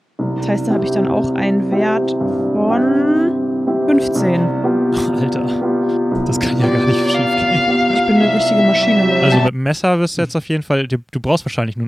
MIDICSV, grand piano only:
0, 0, Header, 1, 2, 480
1, 0, Start_track
1, 0, Key_signature, 0, "major"
1, 0, Tempo, 1025641
1, 88, Time_signature, 4, 2, 24, 8
1, 568, Tempo, 978793
1, 2968, Tempo, 1018676
1, 3448, Tempo, 1098901
1, 4476, End_track
2, 0, Start_track
2, 0, Title_t, "Grand piano"
2, 0, Program_c, 0, 0
2, 89, Note_on_c, 0, 36, 31
2, 161, Control_c, 0, 64, 127
2, 322, Note_off_c, 0, 36, 0
2, 328, Note_on_c, 0, 60, 23
2, 329, Note_on_c, 0, 64, 25
2, 333, Note_on_c, 0, 67, 29
2, 793, Note_off_c, 0, 60, 0
2, 793, Note_off_c, 0, 64, 0
2, 795, Note_off_c, 0, 67, 0
2, 815, Note_on_c, 0, 60, 23
2, 817, Note_on_c, 0, 64, 21
2, 818, Note_on_c, 0, 67, 23
2, 1034, Note_off_c, 0, 60, 0
2, 1035, Note_off_c, 0, 64, 0
2, 1036, Note_off_c, 0, 67, 0
2, 1055, Note_on_c, 0, 43, 33
2, 1285, Note_off_c, 0, 43, 0
2, 1296, Note_on_c, 0, 60, 25
2, 1297, Note_on_c, 0, 64, 26
2, 1300, Note_on_c, 0, 67, 26
2, 1753, Note_off_c, 0, 60, 0
2, 1754, Note_off_c, 0, 64, 0
2, 1755, Note_off_c, 0, 67, 0
2, 1772, Note_on_c, 0, 60, 27
2, 1775, Note_on_c, 0, 64, 26
2, 1775, Note_on_c, 0, 67, 30
2, 1990, Note_off_c, 0, 60, 0
2, 1992, Note_off_c, 0, 64, 0
2, 1992, Note_off_c, 0, 67, 0
2, 2010, Note_on_c, 0, 36, 41
2, 2018, Control_c, 0, 64, 0
2, 2092, Control_c, 0, 64, 127
2, 2239, Note_off_c, 0, 36, 0
2, 2247, Note_on_c, 0, 59, 30
2, 2249, Note_on_c, 0, 67, 35
2, 2250, Note_on_c, 0, 65, 31
2, 2703, Note_off_c, 0, 59, 0
2, 2705, Note_off_c, 0, 65, 0
2, 2705, Note_off_c, 0, 67, 0
2, 2725, Note_on_c, 0, 59, 24
2, 2726, Note_on_c, 0, 67, 30
2, 2728, Note_on_c, 0, 65, 27
2, 2950, Note_off_c, 0, 59, 0
2, 2951, Note_off_c, 0, 67, 0
2, 2952, Note_off_c, 0, 65, 0
2, 2970, Note_on_c, 0, 36, 39
2, 3201, Note_off_c, 0, 36, 0
2, 3210, Note_on_c, 0, 59, 27
2, 3211, Note_on_c, 0, 65, 30
2, 3214, Note_on_c, 0, 67, 35
2, 3665, Note_off_c, 0, 59, 0
2, 3666, Note_off_c, 0, 65, 0
2, 3667, Note_off_c, 0, 67, 0
2, 3687, Note_on_c, 0, 59, 26
2, 3690, Note_on_c, 0, 65, 24
2, 3692, Note_on_c, 0, 67, 26
2, 3904, Note_off_c, 0, 59, 0
2, 3906, Note_off_c, 0, 65, 0
2, 3907, Note_off_c, 0, 67, 0
2, 3925, Note_on_c, 0, 36, 36
2, 3928, Control_c, 0, 64, 0
2, 4003, Control_c, 0, 64, 127
2, 4086, Note_on_c, 0, 60, 24
2, 4250, Note_on_c, 0, 67, 29
2, 4348, Note_off_c, 0, 60, 0
2, 4412, Note_on_c, 0, 60, 26
2, 4476, Note_off_c, 0, 36, 0
2, 4476, Note_off_c, 0, 60, 0
2, 4476, Note_off_c, 0, 67, 0
2, 4476, End_track
0, 0, End_of_file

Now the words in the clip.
Das heißt, da habe ich dann auch einen Wert von 15. Alter, das kann ja gar nicht schief gehen. Ich bin eine richtige Maschine, Leute. Also mit dem Messer wirst du jetzt auf jeden Fall, du, du brauchst wahrscheinlich nur